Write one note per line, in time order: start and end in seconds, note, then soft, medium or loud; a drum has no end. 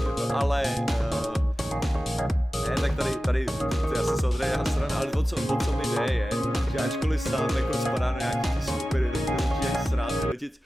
0.00 0.11 A#1 medium
0.00 0.26 C#3 medium
0.00 0.26 A#3 medium
0.00 0.27 G#4 medium
0.00 0.27 C5 medium
0.06 0.17 C#4 medium
0.06 0.17 G#4 medium
0.06 0.17 C5 medium
0.17 0.42 A#2 loud
0.17 open hi-hat loud
0.29 0.35 C#3 medium
0.29 0.35 A#3 medium
0.29 0.36 C4 medium
0.29 0.36 G#4 loud
0.29 muted clean electric guitar stroke soft
0.29 closed hi-hat medium
0.29 high conga medium
0.29 shaker medium
0.41 0.50 A#1 loud
0.41 muted clean electric guitar stroke soft
0.41 kick loud
0.41 closed hi-hat medium
0.53 low conga medium
0.53 shaker soft
0.64 0.73 A#2 medium
0.64 0.85 C#3 medium
0.64 0.85 A#3 medium
0.64 0.85 C4 medium
0.64 0.86 G#4 medium
0.64 open hi-hat loud
0.77 0.85 A#2 medium
0.77 closed hi-hat medium
0.87 1.05 A#1 medium
0.87 0.94 C#3 medium
0.87 0.94 A#3 medium
0.87 0.95 C4 medium
0.87 0.95 G#4 loud
0.87 kick loud
0.87 snare loud
0.87 closed hi-hat medium
1.00 muted clean electric guitar stroke medium
1.00 high conga medium
1.00 shaker soft
1.11 1.20 D#2 medium
1.11 1.18 D#3 medium
1.11 1.18 A#3 medium
1.11 1.18 C#4 medium
1.11 1.50 D#4 medium
1.11 1.50 G#4 medium
1.11 1.18 C5 medium
1.11 1.50 C#5 medium
1.11 open hi-hat loud
1.11 low conga medium
1.24 closed hi-hat medium
1.24 shaker medium
1.35 1.44 D#2 medium
1.35 kick loud
1.35 closed hi-hat medium
1.59 1.68 A#1 loud
1.59 1.77 D#4 loud
1.59 1.77 G#4 medium
1.59 1.77 C#5 loud
1.59 open hi-hat loud
1.59 high conga medium
1.59 low conga medium
1.71 1.79 A#1 medium
1.71 1.80 D#3 medium
1.71 1.80 A#3 medium
1.71 1.80 C#4 medium
1.71 1.80 G#4 loud
1.71 closed hi-hat medium
1.71 shaker medium
1.82 2.00 D#2 medium
1.82 2.15 D#3 medium
1.82 2.16 C#4 medium
1.82 2.16 G#4 medium
1.82 kick loud
1.82 snare loud
1.82 closed hi-hat medium
1.82 shaker medium
1.95 2.06 D#4 medium
1.95 2.06 G#4 medium
1.95 2.06 C#5 medium
2.06 2.30 A#1 loud
2.06 open hi-hat loud
2.18 2.24 D#3 medium
2.18 2.24 A#3 medium
2.18 2.25 C#4 medium
2.18 2.25 G#4 loud
2.18 muted clean electric guitar stroke soft
2.18 closed hi-hat soft
2.18 high conga medium
2.18 shaker medium
2.30 2.39 D#2 medium
2.30 muted clean electric guitar stroke soft
2.30 kick loud
2.30 closed hi-hat medium
2.42 shaker soft
2.53 2.62 A#1 medium
2.53 2.74 D#3 medium
2.53 2.74 A#3 medium
2.53 2.74 C#4 medium
2.53 2.75 G#4 medium
2.53 open hi-hat loud
2.66 2.74 A#1 medium
2.66 closed hi-hat soft
2.77 2.94 D#2 medium
2.77 2.83 D#3 medium
2.77 2.84 A#3 medium
2.77 2.84 C#4 medium
2.77 2.84 G#4 medium
2.77 kick loud
2.77 snare loud
2.77 closed hi-hat medium
2.89 muted clean electric guitar stroke medium
2.89 high conga loud
2.89 shaker soft
3.00 3.10 A#1 loud
3.00 3.07 D#3 medium
3.00 3.07 A#3 medium
3.00 3.07 C#4 medium
3.00 3.24 D#4 loud
3.00 3.24 G#4 medium
3.00 3.07 C5 medium
3.00 3.25 D#5 loud
3.00 open hi-hat loud
3.13 closed hi-hat medium
3.13 shaker medium
3.24 3.33 D#2 loud
3.24 kick loud
3.24 closed hi-hat medium
3.37 shaker soft
3.47 3.57 A#1 loud
3.47 3.66 D#4 loud
3.47 3.66 G#4 medium
3.47 3.66 C#5 loud
3.47 open hi-hat loud
3.47 high conga medium
3.47 low conga medium
3.60 3.68 A#1 medium
3.60 3.69 D#3 medium
3.60 3.69 A#3 medium
3.60 3.69 C#4 medium
3.60 3.69 G#4 medium
3.60 closed hi-hat soft
3.60 shaker medium
3.71 3.89 D#2 medium
3.71 4.04 D#3 medium
3.71 4.05 A#3 medium
3.71 4.05 C#4 medium
3.71 4.05 G#4 medium
3.71 kick loud
3.71 snare loud
3.71 closed hi-hat medium
3.83 3.95 D#4 medium
3.83 3.95 G#4 medium
3.83 3.95 C#5 medium
3.95 4.19 A#1 loud
3.95 open hi-hat loud
4.07 4.13 D#3 medium
4.07 4.13 A#3 medium
4.07 4.14 C#4 medium
4.07 4.14 G#4 loud
4.07 muted clean electric guitar stroke soft
4.07 closed hi-hat medium
4.07 high conga medium
4.07 shaker medium
4.19 4.28 D#2 loud
4.19 muted clean electric guitar stroke soft
4.19 kick loud
4.19 closed hi-hat medium
4.31 open hi-hat medium
4.31 low conga medium
4.31 shaker soft
4.42 4.51 A#1 medium
4.42 4.63 D#3 medium
4.42 4.63 A#3 medium
4.42 4.63 C#4 medium
4.42 4.64 G#4 medium
4.42 4.64 F5 medium
4.42 open hi-hat loud
4.55 4.63 A#1 medium
4.55 closed hi-hat soft
4.66 4.83 D#2 medium
4.66 4.72 D#3 medium
4.66 4.73 A#3 medium
4.66 4.73 C#4 medium
4.66 4.73 G#4 loud
4.66 5.10 D#5 medium
4.66 kick loud
4.66 snare loud
4.66 closed hi-hat medium
4.78 muted clean electric guitar stroke medium
4.78 high conga loud
4.78 shaker soft
4.89 4.98 A#1 loud
4.89 4.96 D#3 medium
4.89 4.96 A#3 medium
4.89 4.96 C#4 medium
4.89 5.13 D#4 loud
4.89 5.13 G#4 medium
4.89 4.96 C5 medium
4.89 5.14 C#5 loud
4.89 open hi-hat loud
4.89 low conga medium
5.02 closed hi-hat medium
5.02 shaker medium
5.13 5.22 A#1 loud
5.13 8.64 C#4 medium
5.13 10.32 G#5 medium
5.13 7.00 C6 medium
5.13 kick loud
5.13 closed hi-hat medium
5.13 shaker medium
5.26 shaker soft
5.36 5.46 A#2 loud
5.36 5.55 C#4 loud
5.36 5.55 G#4 medium
5.36 5.55 C5 loud
5.36 open hi-hat loud
5.36 high conga medium
5.36 low conga medium
5.49 5.57 A#2 medium
5.49 5.58 C#3 medium
5.49 5.58 A#3 medium
5.49 5.58 C4 medium
5.49 5.58 G#4 medium
5.49 closed hi-hat soft
5.49 shaker medium
5.60 5.78 A#1 medium
5.60 kick loud
5.60 snare loud
5.60 closed hi-hat medium
5.73 5.84 C#4 medium
5.73 5.84 G#4 medium
5.73 5.84 C5 medium
5.84 6.09 A#2 loud
5.84 open hi-hat loud
5.96 6.02 C#3 medium
5.96 6.02 A#3 medium
5.96 6.02 C4 medium
5.96 6.03 G#4 loud
5.96 muted clean electric guitar stroke soft
5.96 closed hi-hat medium
5.96 high conga medium
5.96 shaker medium
6.08 6.17 A#1 loud
6.08 muted clean electric guitar stroke soft
6.08 kick loud
6.08 closed hi-hat medium
6.08 shaker medium
6.31 6.40 A#2 medium
6.31 6.52 C#3 medium
6.31 6.52 A#3 medium
6.31 6.52 C4 medium
6.31 6.52 G#4 medium
6.31 open hi-hat loud
6.43 6.52 A#2 medium
6.43 closed hi-hat soft
6.54 6.72 A#1 loud
6.54 6.61 C#3 medium
6.54 6.61 A#3 medium
6.54 6.62 C4 medium
6.54 6.62 G#4 loud
6.54 kick loud
6.54 snare loud
6.54 closed hi-hat medium
6.67 muted clean electric guitar stroke medium
6.67 high conga medium
6.67 shaker soft
6.78 6.87 A#2 loud
6.78 6.85 C#3 medium
6.78 6.85 A#3 medium
6.78 6.85 C4 medium
6.78 7.02 C#4 loud
6.78 7.02 G#4 medium
6.78 6.85 C5 medium
6.78 7.03 D#5 loud
6.78 open hi-hat loud
6.91 closed hi-hat medium
6.91 shaker medium
7.02 7.11 A#1 loud
7.02 kick loud
7.02 closed hi-hat medium
7.15 shaker soft
7.26 7.35 A#2 loud
7.26 7.44 C#4 loud
7.26 7.44 G#4 medium
7.26 7.44 C5 loud
7.26 open hi-hat loud
7.26 high conga medium
7.26 low conga medium
7.38 7.46 A#2 medium
7.38 7.47 C#3 medium
7.38 7.47 A#3 medium
7.38 7.47 C4 medium
7.38 7.47 G#4 medium
7.38 closed hi-hat soft
7.38 shaker medium
7.49 7.67 A#1 medium
7.49 7.82 C#3 medium
7.49 7.83 C5 medium
7.49 kick loud
7.49 snare loud
7.49 closed hi-hat medium
7.62 7.73 C#4 medium
7.62 7.73 G#4 medium
7.62 7.73 C5 loud
7.73 7.98 A#2 loud
7.73 7.95 G#5 medium
7.73 open hi-hat loud
7.85 7.91 C#3 medium
7.85 7.91 A#3 medium
7.85 7.91 C4 medium
7.85 7.92 G#4 loud
7.85 muted clean electric guitar stroke soft
7.85 closed hi-hat medium
7.85 high conga medium
7.85 shaker medium
7.97 8.06 A#1 loud
7.97 8.19 G5 medium
7.97 muted clean electric guitar stroke soft
7.97 kick loud
7.97 closed hi-hat medium
7.97 shaker medium
8.09 low conga medium
8.09 shaker soft
8.20 8.29 A#2 medium
8.20 8.41 C#3 medium
8.20 8.41 A#3 medium
8.20 8.41 C4 medium
8.20 8.42 G#4 medium
8.20 8.42 F5 medium
8.20 open hi-hat loud
8.33 8.41 A#2 medium
8.33 closed hi-hat medium
8.44 8.61 A#1 loud
8.44 8.50 C#3 medium
8.44 8.51 A#3 medium
8.44 8.51 C4 medium
8.44 8.51 G#4 loud
8.44 8.66 D#5 medium
8.44 kick loud
8.44 snare loud
8.44 closed hi-hat medium
8.56 muted clean electric guitar stroke medium
8.56 high conga medium
8.56 shaker soft
8.67 8.76 D#2 loud
8.67 8.74 D#3 medium
8.67 8.74 A#3 medium
8.67 10.32 C#4 medium
8.67 8.74 C#4 medium
8.67 10.32 D#4 medium
8.67 9.06 D#4 medium
8.67 9.06 G#4 medium
8.67 8.74 C5 medium
8.67 9.06 C#5 loud
8.67 open hi-hat loud
8.67 low conga medium
8.80 closed hi-hat medium
8.80 shaker medium
8.91 9.00 D#2 loud
8.91 kick loud
8.91 closed hi-hat medium
8.91 shaker medium
9.04 shaker soft
9.14 9.24 A#1 loud
9.14 9.33 D#4 loud
9.14 9.33 G#4 medium
9.14 9.33 A#4 loud
9.14 open hi-hat loud
9.14 high conga medium
9.14 low conga loud
9.27 9.35 A#1 medium
9.27 9.36 D#3 medium
9.27 9.36 A#3 medium
9.27 9.36 C#4 medium
9.27 9.36 G#4 loud
9.27 closed hi-hat medium
9.27 shaker medium
9.38 9.56 D#2 medium
9.38 9.71 D#3 medium
9.38 9.71 A#3 medium
9.38 9.72 C#4 medium
9.38 9.72 G#4 medium
9.38 kick loud
9.38 snare loud
9.38 closed hi-hat medium
9.51 9.62 D#4 medium
9.51 9.62 G#4 medium
9.51 9.62 C#5 medium
9.62 9.86 A#1 loud
9.62 open hi-hat loud
9.74 9.80 D#3 medium
9.74 9.80 A#3 medium
9.74 9.81 C#4 medium
9.74 9.81 G#4 loud
9.74 muted clean electric guitar stroke soft
9.74 closed hi-hat medium
9.74 high conga medium
9.74 shaker medium
9.86 9.95 D#2 loud
9.86 muted clean electric guitar stroke soft
9.86 kick loud
9.86 closed hi-hat medium
9.98 shaker soft
10.09 10.18 A#1 medium
10.09 10.30 D#3 medium
10.09 10.30 A#3 medium
10.09 10.30 C#4 medium
10.09 10.31 G#4 medium
10.09 open hi-hat loud
10.22 10.30 A#1 medium
10.22 closed hi-hat medium
10.22 shaker medium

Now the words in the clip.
mě to, ale uh, To já ne, ale. Ne, tak tady, tady, je asi samozřejmě já stran, ale o co, o co mi jde je, že ačkoliv sám jako spadá do nějaký té skupiny, tak mě začínají srát ty lidi,